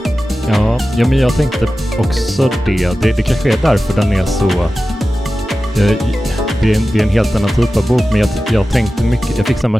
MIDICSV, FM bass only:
0, 0, Header, 1, 2, 480
1, 0, Start_track
1, 0, Tempo, 495868
1, 1009, Time_signature, 4, 2, 24, 8
1, 9309, End_track
2, 0, Start_track
2, 0, Title_t, "FM bass"
2, 0, Program_c, 0, 39
2, 288, Note_on_c, 0, 36, 100
2, 460, Note_off_c, 0, 36, 0
2, 769, Note_on_c, 0, 36, 96
2, 940, Note_off_c, 0, 36, 0
2, 1249, Note_on_c, 0, 31, 108
2, 1420, Note_off_c, 0, 31, 0
2, 1729, Note_on_c, 0, 31, 83
2, 1901, Note_off_c, 0, 31, 0
2, 2209, Note_on_c, 0, 43, 100
2, 2381, Note_off_c, 0, 43, 0
2, 2689, Note_on_c, 0, 31, 95
2, 2861, Note_off_c, 0, 31, 0
2, 3169, Note_on_c, 0, 28, 108
2, 3341, Note_off_c, 0, 28, 0
2, 3649, Note_on_c, 0, 28, 85
2, 3821, Note_off_c, 0, 28, 0
2, 4129, Note_on_c, 0, 28, 105
2, 4300, Note_off_c, 0, 28, 0
2, 4609, Note_on_c, 0, 28, 96
2, 4780, Note_off_c, 0, 28, 0
2, 5089, Note_on_c, 0, 30, 101
2, 5260, Note_off_c, 0, 30, 0
2, 5569, Note_on_c, 0, 30, 86
2, 5741, Note_off_c, 0, 30, 0
2, 6048, Note_on_c, 0, 30, 106
2, 6220, Note_off_c, 0, 30, 0
2, 6528, Note_on_c, 0, 36, 97
2, 6700, Note_off_c, 0, 36, 0
2, 7008, Note_on_c, 0, 36, 104
2, 7180, Note_off_c, 0, 36, 0
2, 7489, Note_on_c, 0, 36, 86
2, 7660, Note_off_c, 0, 36, 0
2, 7969, Note_on_c, 0, 36, 106
2, 8140, Note_off_c, 0, 36, 0
2, 8449, Note_on_c, 0, 36, 98
2, 8621, Note_off_c, 0, 36, 0
2, 8929, Note_on_c, 0, 31, 99
2, 9101, Note_off_c, 0, 31, 0
2, 9309, End_track
0, 0, End_of_file